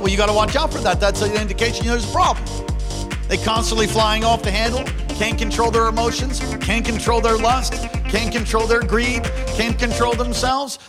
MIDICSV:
0, 0, Header, 1, 6, 480
1, 0, Start_track
1, 0, Key_signature, -2, "minor"
1, 0, Tempo, 437956
1, 62, Time_signature, 4, 2, 24, 8
1, 11533, End_track
2, 0, Start_track
2, 0, Title_t, "Felt piano"
2, 0, Program_c, 0, 0
2, 3902, Note_on_c, 0, 65, 91
2, 4526, Note_off_c, 0, 65, 0
2, 5582, Note_on_c, 0, 62, 90
2, 6206, Note_off_c, 0, 62, 0
2, 6302, Note_on_c, 0, 62, 87
2, 6926, Note_off_c, 0, 62, 0
2, 7022, Note_on_c, 0, 60, 88
2, 7646, Note_off_c, 0, 60, 0
2, 7741, Note_on_c, 0, 72, 88
2, 8366, Note_off_c, 0, 72, 0
2, 9422, Note_on_c, 0, 70, 90
2, 10046, Note_off_c, 0, 70, 0
2, 10142, Note_on_c, 0, 72, 91
2, 10766, Note_off_c, 0, 72, 0
2, 10862, Note_on_c, 0, 74, 88
2, 11486, Note_off_c, 0, 74, 0
2, 11533, End_track
3, 0, Start_track
3, 0, Title_t, "Analog synth pad"
3, 0, Program_c, 1, 89
3, 0, Note_on_c, 1, 55, 82
3, 0, Note_on_c, 1, 62, 73
3, 0, Note_on_c, 1, 65, 88
3, 0, Note_on_c, 1, 70, 86
3, 3858, Note_off_c, 1, 55, 0
3, 3858, Note_off_c, 1, 62, 0
3, 3858, Note_off_c, 1, 65, 0
3, 3859, Note_off_c, 1, 70, 0
3, 3903, Note_on_c, 1, 50, 82
3, 3903, Note_on_c, 1, 57, 75
3, 3903, Note_on_c, 1, 60, 70
3, 3903, Note_on_c, 1, 65, 87
3, 5804, Note_off_c, 1, 60, 0
3, 5823, Note_on_c, 1, 62, 70
3, 7704, Note_off_c, 1, 50, 0
3, 7704, Note_off_c, 1, 57, 0
3, 7723, Note_off_c, 1, 62, 0
3, 7742, Note_on_c, 1, 58, 83
3, 7742, Note_on_c, 1, 60, 74
3, 11533, Note_off_c, 1, 58, 0
3, 11533, Note_off_c, 1, 60, 0
3, 11533, Note_off_c, 1, 65, 0
3, 11533, End_track
4, 0, Start_track
4, 0, Title_t, "Acid bass"
4, 0, Program_c, 2, 38
4, 3902, Note_on_c, 2, 53, 78
4, 3946, Note_off_c, 2, 53, 0
4, 4022, Note_on_c, 2, 53, 76
4, 4049, Note_off_c, 2, 53, 0
4, 4142, Note_on_c, 2, 60, 99
4, 4186, Note_off_c, 2, 60, 0
4, 4262, Note_on_c, 2, 57, 96
4, 4306, Note_off_c, 2, 57, 0
4, 4382, Note_on_c, 2, 65, 78
4, 4426, Note_off_c, 2, 65, 0
4, 4501, Note_on_c, 2, 60, 100
4, 4567, Note_off_c, 2, 60, 0
4, 4622, Note_on_c, 2, 53, 75
4, 4666, Note_off_c, 2, 53, 0
4, 4742, Note_on_c, 2, 53, 72
4, 4768, Note_off_c, 2, 53, 0
4, 4862, Note_on_c, 2, 60, 98
4, 4906, Note_off_c, 2, 60, 0
4, 4982, Note_on_c, 2, 57, 103
4, 5026, Note_off_c, 2, 57, 0
4, 5102, Note_on_c, 2, 65, 74
4, 5146, Note_off_c, 2, 65, 0
4, 5222, Note_on_c, 2, 60, 90
4, 5288, Note_off_c, 2, 60, 0
4, 5342, Note_on_c, 2, 53, 77
4, 5386, Note_off_c, 2, 53, 0
4, 5462, Note_on_c, 2, 53, 76
4, 5488, Note_off_c, 2, 53, 0
4, 5582, Note_on_c, 2, 60, 100
4, 5626, Note_off_c, 2, 60, 0
4, 5702, Note_on_c, 2, 57, 96
4, 5746, Note_off_c, 2, 57, 0
4, 5822, Note_on_c, 2, 65, 85
4, 5866, Note_off_c, 2, 65, 0
4, 5942, Note_on_c, 2, 60, 101
4, 6008, Note_off_c, 2, 60, 0
4, 6062, Note_on_c, 2, 53, 76
4, 6106, Note_off_c, 2, 53, 0
4, 6182, Note_on_c, 2, 53, 74
4, 6208, Note_off_c, 2, 53, 0
4, 6302, Note_on_c, 2, 60, 97
4, 6346, Note_off_c, 2, 60, 0
4, 6422, Note_on_c, 2, 57, 103
4, 6466, Note_off_c, 2, 57, 0
4, 6542, Note_on_c, 2, 65, 75
4, 6586, Note_off_c, 2, 65, 0
4, 6662, Note_on_c, 2, 60, 97
4, 6728, Note_off_c, 2, 60, 0
4, 6782, Note_on_c, 2, 53, 75
4, 6826, Note_off_c, 2, 53, 0
4, 6902, Note_on_c, 2, 53, 75
4, 6929, Note_off_c, 2, 53, 0
4, 7023, Note_on_c, 2, 60, 103
4, 7066, Note_off_c, 2, 60, 0
4, 7143, Note_on_c, 2, 57, 95
4, 7186, Note_off_c, 2, 57, 0
4, 7263, Note_on_c, 2, 65, 78
4, 7306, Note_off_c, 2, 65, 0
4, 7383, Note_on_c, 2, 60, 99
4, 7448, Note_off_c, 2, 60, 0
4, 7503, Note_on_c, 2, 53, 75
4, 7546, Note_off_c, 2, 53, 0
4, 7623, Note_on_c, 2, 53, 75
4, 7649, Note_off_c, 2, 53, 0
4, 7742, Note_on_c, 2, 60, 104
4, 7786, Note_off_c, 2, 60, 0
4, 7862, Note_on_c, 2, 58, 99
4, 7906, Note_off_c, 2, 58, 0
4, 7983, Note_on_c, 2, 58, 78
4, 8026, Note_off_c, 2, 58, 0
4, 8102, Note_on_c, 2, 60, 104
4, 8168, Note_off_c, 2, 60, 0
4, 8222, Note_on_c, 2, 53, 83
4, 8266, Note_off_c, 2, 53, 0
4, 8342, Note_on_c, 2, 53, 78
4, 8369, Note_off_c, 2, 53, 0
4, 8462, Note_on_c, 2, 60, 100
4, 8506, Note_off_c, 2, 60, 0
4, 8582, Note_on_c, 2, 58, 103
4, 8626, Note_off_c, 2, 58, 0
4, 8702, Note_on_c, 2, 58, 74
4, 8746, Note_off_c, 2, 58, 0
4, 8822, Note_on_c, 2, 60, 99
4, 8888, Note_off_c, 2, 60, 0
4, 8942, Note_on_c, 2, 53, 76
4, 8986, Note_off_c, 2, 53, 0
4, 9062, Note_on_c, 2, 53, 72
4, 9089, Note_off_c, 2, 53, 0
4, 9182, Note_on_c, 2, 60, 95
4, 9226, Note_off_c, 2, 60, 0
4, 9302, Note_on_c, 2, 58, 100
4, 9346, Note_off_c, 2, 58, 0
4, 9422, Note_on_c, 2, 58, 72
4, 9466, Note_off_c, 2, 58, 0
4, 9542, Note_on_c, 2, 60, 95
4, 9608, Note_off_c, 2, 60, 0
4, 9662, Note_on_c, 2, 53, 82
4, 9706, Note_off_c, 2, 53, 0
4, 9782, Note_on_c, 2, 53, 74
4, 9808, Note_off_c, 2, 53, 0
4, 9902, Note_on_c, 2, 60, 106
4, 9946, Note_off_c, 2, 60, 0
4, 10022, Note_on_c, 2, 58, 103
4, 10066, Note_off_c, 2, 58, 0
4, 10142, Note_on_c, 2, 58, 78
4, 10186, Note_off_c, 2, 58, 0
4, 10262, Note_on_c, 2, 60, 107
4, 10328, Note_off_c, 2, 60, 0
4, 10382, Note_on_c, 2, 53, 74
4, 10426, Note_off_c, 2, 53, 0
4, 10502, Note_on_c, 2, 53, 75
4, 10529, Note_off_c, 2, 53, 0
4, 10622, Note_on_c, 2, 60, 95
4, 10666, Note_off_c, 2, 60, 0
4, 10743, Note_on_c, 2, 58, 99
4, 10786, Note_off_c, 2, 58, 0
4, 10862, Note_on_c, 2, 60, 77
4, 10928, Note_off_c, 2, 60, 0
4, 10983, Note_on_c, 2, 58, 70
4, 11009, Note_off_c, 2, 58, 0
4, 11102, Note_on_c, 2, 58, 77
4, 11168, Note_off_c, 2, 58, 0
4, 11222, Note_on_c, 2, 60, 102
4, 11249, Note_off_c, 2, 60, 0
4, 11342, Note_on_c, 2, 58, 73
4, 11386, Note_off_c, 2, 58, 0
4, 11463, Note_on_c, 2, 60, 74
4, 11506, Note_off_c, 2, 60, 0
4, 11533, End_track
5, 0, Start_track
5, 0, Title_t, "Analog synth bass"
5, 0, Program_c, 3, 38
5, 302, Note_on_c, 3, 31, 97
5, 374, Note_off_c, 3, 31, 0
5, 422, Note_on_c, 3, 29, 81
5, 566, Note_off_c, 3, 29, 0
5, 782, Note_on_c, 3, 31, 85
5, 926, Note_off_c, 3, 31, 0
5, 1262, Note_on_c, 3, 31, 98
5, 1406, Note_off_c, 3, 31, 0
5, 1742, Note_on_c, 3, 31, 85
5, 1887, Note_off_c, 3, 31, 0
5, 2222, Note_on_c, 3, 31, 89
5, 2294, Note_off_c, 3, 31, 0
5, 2342, Note_on_c, 3, 29, 86
5, 2486, Note_off_c, 3, 29, 0
5, 2702, Note_on_c, 3, 31, 79
5, 2847, Note_off_c, 3, 31, 0
5, 3182, Note_on_c, 3, 31, 83
5, 3327, Note_off_c, 3, 31, 0
5, 3662, Note_on_c, 3, 31, 90
5, 3807, Note_off_c, 3, 31, 0
5, 4143, Note_on_c, 3, 38, 96
5, 4215, Note_off_c, 3, 38, 0
5, 4262, Note_on_c, 3, 36, 85
5, 4406, Note_off_c, 3, 36, 0
5, 4622, Note_on_c, 3, 38, 84
5, 4766, Note_off_c, 3, 38, 0
5, 5102, Note_on_c, 3, 38, 101
5, 5246, Note_off_c, 3, 38, 0
5, 5582, Note_on_c, 3, 38, 85
5, 5726, Note_off_c, 3, 38, 0
5, 6062, Note_on_c, 3, 38, 91
5, 6134, Note_off_c, 3, 38, 0
5, 6182, Note_on_c, 3, 36, 78
5, 6326, Note_off_c, 3, 36, 0
5, 6542, Note_on_c, 3, 38, 86
5, 6686, Note_off_c, 3, 38, 0
5, 7022, Note_on_c, 3, 38, 101
5, 7166, Note_off_c, 3, 38, 0
5, 7502, Note_on_c, 3, 38, 90
5, 7647, Note_off_c, 3, 38, 0
5, 7982, Note_on_c, 3, 29, 97
5, 8055, Note_off_c, 3, 29, 0
5, 8103, Note_on_c, 3, 27, 77
5, 8247, Note_off_c, 3, 27, 0
5, 8463, Note_on_c, 3, 29, 81
5, 8607, Note_off_c, 3, 29, 0
5, 8942, Note_on_c, 3, 29, 102
5, 9087, Note_off_c, 3, 29, 0
5, 9422, Note_on_c, 3, 29, 86
5, 9567, Note_off_c, 3, 29, 0
5, 9902, Note_on_c, 3, 29, 98
5, 9974, Note_off_c, 3, 29, 0
5, 10022, Note_on_c, 3, 27, 79
5, 10166, Note_off_c, 3, 27, 0
5, 10382, Note_on_c, 3, 29, 82
5, 10526, Note_off_c, 3, 29, 0
5, 10862, Note_on_c, 3, 29, 101
5, 11006, Note_off_c, 3, 29, 0
5, 11342, Note_on_c, 3, 29, 85
5, 11486, Note_off_c, 3, 29, 0
5, 11533, End_track
6, 0, Start_track
6, 0, Title_t, "Drums"
6, 62, Note_on_c, 9, 36, 104
6, 62, Note_on_c, 9, 42, 76
6, 172, Note_off_c, 9, 36, 0
6, 172, Note_off_c, 9, 42, 0
6, 182, Note_on_c, 9, 42, 35
6, 292, Note_off_c, 9, 42, 0
6, 302, Note_on_c, 9, 46, 98
6, 411, Note_off_c, 9, 46, 0
6, 422, Note_on_c, 9, 42, 52
6, 532, Note_off_c, 9, 42, 0
6, 542, Note_on_c, 9, 36, 111
6, 542, Note_on_c, 9, 39, 106
6, 542, Note_on_c, 9, 42, 75
6, 652, Note_off_c, 9, 36, 0
6, 652, Note_off_c, 9, 39, 0
6, 652, Note_off_c, 9, 42, 0
6, 662, Note_on_c, 9, 42, 38
6, 772, Note_off_c, 9, 42, 0
6, 782, Note_on_c, 9, 46, 101
6, 891, Note_off_c, 9, 46, 0
6, 901, Note_on_c, 9, 42, 52
6, 1011, Note_off_c, 9, 42, 0
6, 1022, Note_on_c, 9, 36, 101
6, 1022, Note_on_c, 9, 42, 79
6, 1131, Note_off_c, 9, 42, 0
6, 1132, Note_off_c, 9, 36, 0
6, 1262, Note_on_c, 9, 46, 95
6, 1372, Note_off_c, 9, 46, 0
6, 1383, Note_on_c, 9, 42, 56
6, 1492, Note_off_c, 9, 42, 0
6, 1502, Note_on_c, 9, 36, 101
6, 1502, Note_on_c, 9, 39, 105
6, 1502, Note_on_c, 9, 42, 74
6, 1611, Note_off_c, 9, 36, 0
6, 1612, Note_off_c, 9, 39, 0
6, 1612, Note_off_c, 9, 42, 0
6, 1622, Note_on_c, 9, 42, 37
6, 1731, Note_off_c, 9, 42, 0
6, 1742, Note_on_c, 9, 46, 88
6, 1851, Note_off_c, 9, 46, 0
6, 1862, Note_on_c, 9, 42, 52
6, 1971, Note_off_c, 9, 42, 0
6, 1981, Note_on_c, 9, 42, 78
6, 1982, Note_on_c, 9, 36, 104
6, 2091, Note_off_c, 9, 36, 0
6, 2091, Note_off_c, 9, 42, 0
6, 2102, Note_on_c, 9, 42, 36
6, 2211, Note_off_c, 9, 42, 0
6, 2222, Note_on_c, 9, 46, 97
6, 2331, Note_off_c, 9, 46, 0
6, 2342, Note_on_c, 9, 42, 50
6, 2451, Note_off_c, 9, 42, 0
6, 2462, Note_on_c, 9, 36, 108
6, 2462, Note_on_c, 9, 39, 116
6, 2462, Note_on_c, 9, 42, 75
6, 2572, Note_off_c, 9, 36, 0
6, 2572, Note_off_c, 9, 39, 0
6, 2572, Note_off_c, 9, 42, 0
6, 2582, Note_on_c, 9, 39, 36
6, 2582, Note_on_c, 9, 42, 38
6, 2692, Note_off_c, 9, 39, 0
6, 2692, Note_off_c, 9, 42, 0
6, 2702, Note_on_c, 9, 46, 97
6, 2811, Note_off_c, 9, 46, 0
6, 2822, Note_on_c, 9, 42, 50
6, 2932, Note_off_c, 9, 42, 0
6, 2942, Note_on_c, 9, 36, 102
6, 2942, Note_on_c, 9, 42, 81
6, 3051, Note_off_c, 9, 42, 0
6, 3052, Note_off_c, 9, 36, 0
6, 3062, Note_on_c, 9, 46, 53
6, 3172, Note_off_c, 9, 46, 0
6, 3182, Note_on_c, 9, 46, 99
6, 3292, Note_off_c, 9, 46, 0
6, 3302, Note_on_c, 9, 42, 53
6, 3412, Note_off_c, 9, 42, 0
6, 3422, Note_on_c, 9, 36, 109
6, 3422, Note_on_c, 9, 39, 102
6, 3422, Note_on_c, 9, 42, 76
6, 3532, Note_off_c, 9, 36, 0
6, 3532, Note_off_c, 9, 39, 0
6, 3532, Note_off_c, 9, 42, 0
6, 3542, Note_on_c, 9, 42, 37
6, 3652, Note_off_c, 9, 42, 0
6, 3662, Note_on_c, 9, 46, 99
6, 3772, Note_off_c, 9, 46, 0
6, 3782, Note_on_c, 9, 42, 52
6, 3892, Note_off_c, 9, 42, 0
6, 3902, Note_on_c, 9, 36, 110
6, 3902, Note_on_c, 9, 42, 82
6, 3902, Note_on_c, 9, 49, 73
6, 4012, Note_off_c, 9, 36, 0
6, 4012, Note_off_c, 9, 42, 0
6, 4012, Note_off_c, 9, 49, 0
6, 4022, Note_on_c, 9, 42, 37
6, 4132, Note_off_c, 9, 42, 0
6, 4142, Note_on_c, 9, 46, 101
6, 4252, Note_off_c, 9, 46, 0
6, 4262, Note_on_c, 9, 42, 53
6, 4372, Note_off_c, 9, 42, 0
6, 4382, Note_on_c, 9, 36, 115
6, 4382, Note_on_c, 9, 39, 112
6, 4382, Note_on_c, 9, 42, 80
6, 4491, Note_off_c, 9, 39, 0
6, 4491, Note_off_c, 9, 42, 0
6, 4492, Note_off_c, 9, 36, 0
6, 4502, Note_on_c, 9, 42, 37
6, 4612, Note_off_c, 9, 42, 0
6, 4622, Note_on_c, 9, 37, 79
6, 4622, Note_on_c, 9, 46, 102
6, 4731, Note_off_c, 9, 37, 0
6, 4731, Note_off_c, 9, 46, 0
6, 4742, Note_on_c, 9, 42, 51
6, 4852, Note_off_c, 9, 42, 0
6, 4862, Note_on_c, 9, 36, 106
6, 4862, Note_on_c, 9, 42, 77
6, 4972, Note_off_c, 9, 36, 0
6, 4972, Note_off_c, 9, 42, 0
6, 5102, Note_on_c, 9, 37, 75
6, 5102, Note_on_c, 9, 46, 103
6, 5212, Note_off_c, 9, 37, 0
6, 5212, Note_off_c, 9, 46, 0
6, 5222, Note_on_c, 9, 42, 53
6, 5332, Note_off_c, 9, 42, 0
6, 5342, Note_on_c, 9, 36, 107
6, 5342, Note_on_c, 9, 39, 106
6, 5342, Note_on_c, 9, 42, 76
6, 5452, Note_off_c, 9, 36, 0
6, 5452, Note_off_c, 9, 39, 0
6, 5452, Note_off_c, 9, 42, 0
6, 5462, Note_on_c, 9, 42, 36
6, 5572, Note_off_c, 9, 42, 0
6, 5582, Note_on_c, 9, 46, 98
6, 5691, Note_off_c, 9, 46, 0
6, 5702, Note_on_c, 9, 42, 52
6, 5812, Note_off_c, 9, 42, 0
6, 5822, Note_on_c, 9, 36, 119
6, 5822, Note_on_c, 9, 42, 71
6, 5932, Note_off_c, 9, 36, 0
6, 5932, Note_off_c, 9, 42, 0
6, 5943, Note_on_c, 9, 42, 35
6, 6052, Note_off_c, 9, 42, 0
6, 6063, Note_on_c, 9, 46, 103
6, 6172, Note_off_c, 9, 46, 0
6, 6182, Note_on_c, 9, 42, 51
6, 6292, Note_off_c, 9, 42, 0
6, 6302, Note_on_c, 9, 36, 116
6, 6303, Note_on_c, 9, 39, 116
6, 6303, Note_on_c, 9, 42, 76
6, 6412, Note_off_c, 9, 36, 0
6, 6412, Note_off_c, 9, 39, 0
6, 6412, Note_off_c, 9, 42, 0
6, 6422, Note_on_c, 9, 42, 37
6, 6532, Note_off_c, 9, 42, 0
6, 6542, Note_on_c, 9, 46, 112
6, 6652, Note_off_c, 9, 46, 0
6, 6662, Note_on_c, 9, 42, 51
6, 6772, Note_off_c, 9, 42, 0
6, 6782, Note_on_c, 9, 36, 113
6, 6782, Note_on_c, 9, 42, 77
6, 6892, Note_off_c, 9, 36, 0
6, 6892, Note_off_c, 9, 42, 0
6, 6902, Note_on_c, 9, 46, 60
6, 7012, Note_off_c, 9, 46, 0
6, 7022, Note_on_c, 9, 46, 101
6, 7132, Note_off_c, 9, 46, 0
6, 7142, Note_on_c, 9, 42, 53
6, 7252, Note_off_c, 9, 42, 0
6, 7262, Note_on_c, 9, 36, 120
6, 7262, Note_on_c, 9, 39, 118
6, 7262, Note_on_c, 9, 42, 71
6, 7371, Note_off_c, 9, 39, 0
6, 7371, Note_off_c, 9, 42, 0
6, 7372, Note_off_c, 9, 36, 0
6, 7382, Note_on_c, 9, 42, 33
6, 7492, Note_off_c, 9, 42, 0
6, 7502, Note_on_c, 9, 46, 104
6, 7612, Note_off_c, 9, 46, 0
6, 7622, Note_on_c, 9, 42, 53
6, 7732, Note_off_c, 9, 42, 0
6, 7742, Note_on_c, 9, 36, 113
6, 7742, Note_on_c, 9, 42, 78
6, 7852, Note_off_c, 9, 36, 0
6, 7852, Note_off_c, 9, 42, 0
6, 7863, Note_on_c, 9, 42, 35
6, 7972, Note_off_c, 9, 42, 0
6, 7983, Note_on_c, 9, 46, 104
6, 8092, Note_off_c, 9, 46, 0
6, 8103, Note_on_c, 9, 42, 48
6, 8212, Note_off_c, 9, 42, 0
6, 8222, Note_on_c, 9, 36, 121
6, 8222, Note_on_c, 9, 39, 114
6, 8222, Note_on_c, 9, 42, 71
6, 8332, Note_off_c, 9, 36, 0
6, 8332, Note_off_c, 9, 39, 0
6, 8332, Note_off_c, 9, 42, 0
6, 8343, Note_on_c, 9, 42, 35
6, 8452, Note_off_c, 9, 42, 0
6, 8462, Note_on_c, 9, 37, 86
6, 8462, Note_on_c, 9, 46, 116
6, 8572, Note_off_c, 9, 37, 0
6, 8572, Note_off_c, 9, 46, 0
6, 8582, Note_on_c, 9, 42, 49
6, 8692, Note_off_c, 9, 42, 0
6, 8702, Note_on_c, 9, 36, 109
6, 8702, Note_on_c, 9, 42, 73
6, 8811, Note_off_c, 9, 42, 0
6, 8812, Note_off_c, 9, 36, 0
6, 8942, Note_on_c, 9, 37, 76
6, 8942, Note_on_c, 9, 46, 114
6, 9051, Note_off_c, 9, 37, 0
6, 9051, Note_off_c, 9, 46, 0
6, 9181, Note_on_c, 9, 39, 108
6, 9181, Note_on_c, 9, 42, 70
6, 9182, Note_on_c, 9, 36, 119
6, 9291, Note_off_c, 9, 39, 0
6, 9291, Note_off_c, 9, 42, 0
6, 9292, Note_off_c, 9, 36, 0
6, 9302, Note_on_c, 9, 42, 34
6, 9411, Note_off_c, 9, 42, 0
6, 9422, Note_on_c, 9, 46, 105
6, 9531, Note_off_c, 9, 46, 0
6, 9542, Note_on_c, 9, 42, 49
6, 9651, Note_off_c, 9, 42, 0
6, 9662, Note_on_c, 9, 36, 118
6, 9662, Note_on_c, 9, 42, 72
6, 9772, Note_off_c, 9, 36, 0
6, 9772, Note_off_c, 9, 42, 0
6, 9782, Note_on_c, 9, 42, 33
6, 9892, Note_off_c, 9, 42, 0
6, 9902, Note_on_c, 9, 46, 102
6, 10012, Note_off_c, 9, 46, 0
6, 10022, Note_on_c, 9, 42, 48
6, 10132, Note_off_c, 9, 42, 0
6, 10142, Note_on_c, 9, 36, 117
6, 10142, Note_on_c, 9, 39, 111
6, 10142, Note_on_c, 9, 42, 71
6, 10252, Note_off_c, 9, 36, 0
6, 10252, Note_off_c, 9, 39, 0
6, 10252, Note_off_c, 9, 42, 0
6, 10262, Note_on_c, 9, 39, 35
6, 10262, Note_on_c, 9, 42, 34
6, 10372, Note_off_c, 9, 39, 0
6, 10372, Note_off_c, 9, 42, 0
6, 10382, Note_on_c, 9, 46, 107
6, 10492, Note_off_c, 9, 46, 0
6, 10502, Note_on_c, 9, 42, 50
6, 10612, Note_off_c, 9, 42, 0
6, 10622, Note_on_c, 9, 36, 116
6, 10622, Note_on_c, 9, 42, 73
6, 10732, Note_off_c, 9, 36, 0
6, 10732, Note_off_c, 9, 42, 0
6, 10742, Note_on_c, 9, 46, 62
6, 10852, Note_off_c, 9, 46, 0
6, 10862, Note_on_c, 9, 46, 107
6, 10971, Note_off_c, 9, 46, 0
6, 10982, Note_on_c, 9, 42, 50
6, 11092, Note_off_c, 9, 42, 0
6, 11102, Note_on_c, 9, 36, 116
6, 11102, Note_on_c, 9, 39, 108
6, 11102, Note_on_c, 9, 42, 71
6, 11211, Note_off_c, 9, 39, 0
6, 11211, Note_off_c, 9, 42, 0
6, 11212, Note_off_c, 9, 36, 0
6, 11222, Note_on_c, 9, 42, 34
6, 11331, Note_off_c, 9, 42, 0
6, 11342, Note_on_c, 9, 46, 103
6, 11451, Note_off_c, 9, 46, 0
6, 11462, Note_on_c, 9, 42, 49
6, 11533, Note_off_c, 9, 42, 0
6, 11533, End_track
0, 0, End_of_file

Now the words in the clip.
Well, you got to watch out for that. That's an indication there's a problem. They constantly flying off the handle, can't control their emotions, can't control their lust, can't control their greed, can't control themselves.